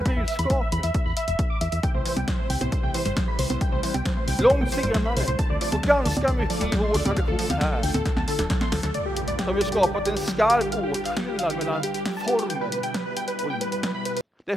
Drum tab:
HH |x-xxx-xxx-xxx-xx|x-oxx-oxx-oxx-ox|x-oxx-oxx-oxx-ox|x-oxx-oxx-oxx-ox|
SD |----------------|----o-------o---|----o-------o---|----o-------o---|
CG |----------------|---o---o-------o|---o---o-o------|---o---o-------o|
BD |o---o---o---o---|o---o---o---o---|o---o---o---o---|o---o---o---o---|

HH |x-oxx-oxx-oxx-ox|x-xxx-xxx-xxx-xx|x-xxx-xxx-xxx-xx|x-xxx-xxx-xxx-xx|
SD |----o---oo-ooooo|----o-------o---|----o-------o---|----o-------o---|
CG |---o---o-o---o--|----------------|----------------|----------------|
BD |o---o---o---o---|----------------|----------------|----------------|